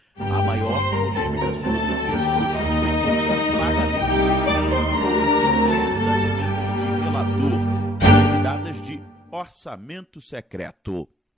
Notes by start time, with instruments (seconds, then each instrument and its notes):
0.19 double bass section G1, cello section G2, viola section G3 A#3, violin section G4 G5
0.44 viola section G3 A#3
0.67 double bass section G1, cello section G2, viola section G3 A#3, violin section C5 C6
0.92 viola section G3 A#3, violin section A#4 A#5
1.15 cello section D2, double bass section D2, viola section F#3 C4, violin section A4 A5
1.37 viola section F#3 C4, violin section A#4 A#5
1.63 cello section D2, double bass section D2, viola section F#3 C4, violin section A4 A5
1.88 viola section F#3 C4
2.09 cello section D#2, double bass section D#2, viola section G3 A#3, violin section G4 G5
2.35 viola section G3 A#3
2.57 cello section D#2, double bass section D#2, viola section G3 A#3, violin section D#4 D#5
2.81 viola section G3 A#3
3.05 cello section D#2, double bass section D#2, viola section G3 A#3
3.29 viola section G3 A#3
3.52 cello section D#2, double bass section D#2, viola section G3 A#3
3.75 viola section G3 A#3
3.99 cello section C2, double bass section C2, viola section G3 D#4, violin section G4 G5
4.46 cello section D#2, double bass section D#2, violin section D5 D6
4.70 violin section C5 C6
4.94 cello section D2, double bass section D2, viola section G3 D4, violin section A#4 A#5
5.44 cello section D2, double bass section D2, viola section F#3 C4
5.70 violin section A4 A5
5.94 double bass section G1, cello section G2, viola section G3 A#3, violin section A4 A5
6.45 viola section G3 A#3, violin section G4 G5
8.02 double bass section G1, cello section G2, viola section A#3 D4, violin section G4 G5